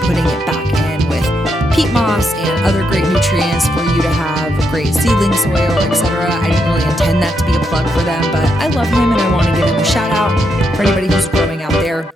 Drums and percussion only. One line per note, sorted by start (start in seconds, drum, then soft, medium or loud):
0.03 high conga medium
0.03 low conga medium
0.03 shekere medium
0.13 snare medium
0.25 kick medium
0.25 snare medium
0.25 shekere medium
0.40 shekere soft
0.52 high conga medium
0.52 shekere medium
0.65 shekere soft
0.73 kick medium
0.73 snare medium
0.73 shekere medium
0.99 high conga medium
0.99 low conga medium
0.99 shekere medium
1.10 snare medium
1.22 kick loud
1.22 shekere medium
1.45 snare medium
1.45 shekere medium
1.61 high conga medium
1.61 low conga medium
1.70 kick medium
1.70 shekere medium
1.84 snare medium
1.84 high conga medium
1.96 high conga medium
1.96 low conga medium
1.96 shekere medium
2.07 snare medium
2.18 kick medium
2.18 snare medium
2.18 shekere medium
2.34 shekere soft
2.44 high conga medium
2.44 shekere medium
2.57 shekere soft
2.67 kick medium
2.67 snare medium
2.67 shekere loud
2.92 high conga medium
2.92 low conga medium
2.92 shekere medium
3.03 snare medium
3.15 kick medium
3.15 shekere medium
3.29 shekere soft
3.39 snare medium
3.39 shekere medium
3.53 high conga medium
3.53 low conga medium
3.63 kick medium
3.63 shekere medium
3.74 snare medium
3.74 high conga medium
3.74 shekere soft
3.87 high conga medium
3.87 low conga medium
3.87 shekere medium
4.00 snare medium
4.00 shekere soft
4.11 kick medium
4.11 snare medium
4.11 shekere medium
4.27 shekere soft
4.36 high conga medium
4.36 shekere medium
4.59 kick medium
4.59 snare medium
4.59 shekere medium
4.73 snare soft
4.73 high conga medium
4.73 shekere soft
4.84 low conga medium
4.84 shekere medium
4.96 snare medium
4.96 low conga medium
4.96 shekere soft
5.07 kick medium
5.07 shekere medium
5.31 snare medium
5.31 shekere medium
5.45 high conga medium
5.45 low conga medium
5.55 kick medium
5.55 snare soft
5.55 shekere medium
5.69 snare medium
5.69 high conga medium
5.80 high conga medium
5.80 low conga medium
5.80 shekere medium
5.93 snare medium
6.04 kick medium
6.04 snare medium
6.04 shekere medium
6.21 shekere soft
6.28 high conga medium
6.28 shekere medium
6.43 shekere soft
6.51 kick medium
6.51 snare medium
6.56 shekere medium
6.77 high conga medium
6.77 low conga medium
6.77 shekere medium
6.89 snare medium
7.00 kick loud
7.00 shekere medium
7.24 snare medium
7.28 shekere medium
7.38 high conga medium
7.38 low conga medium
7.49 kick medium
7.49 shekere medium
7.62 snare medium
7.62 high conga medium
7.72 high conga medium
7.72 low conga medium
7.72 shekere medium
7.86 snare medium
7.97 kick medium
7.97 snare medium
7.97 shekere medium
8.11 shekere soft
8.20 high conga medium
8.20 shekere medium
8.36 shekere soft
8.44 kick medium
8.44 snare medium
8.44 shekere medium
8.59 snare soft
8.70 high conga medium
8.70 low conga medium
8.70 shekere medium
8.83 snare medium
8.93 kick medium
8.93 shekere medium
9.18 snare medium
9.18 shekere medium
9.29 high conga medium
9.29 low conga medium
9.41 kick medium
9.41 shekere medium
9.53 snare medium
9.53 high conga medium
9.64 high conga medium
9.64 low conga medium
9.64 shekere medium
9.78 snare medium
9.89 kick medium
9.89 snare medium
9.89 shekere medium
10.04 shekere soft
10.12 snare soft
10.12 high conga medium
10.12 shekere medium
10.29 shekere soft
10.37 kick medium
10.37 snare medium
10.37 shekere loud
10.50 snare soft
10.61 high conga medium
10.61 low conga medium
10.61 shekere medium
10.73 snare medium
10.85 kick medium
10.85 snare medium
10.85 high conga medium
10.85 shekere loud
11.09 kick medium
11.09 snare medium
11.09 high conga medium
11.09 shekere loud
11.33 kick medium
11.33 snare medium
11.33 high conga medium
11.33 shekere medium
11.69 kick medium
11.69 snare medium
11.69 high conga medium
11.69 shekere medium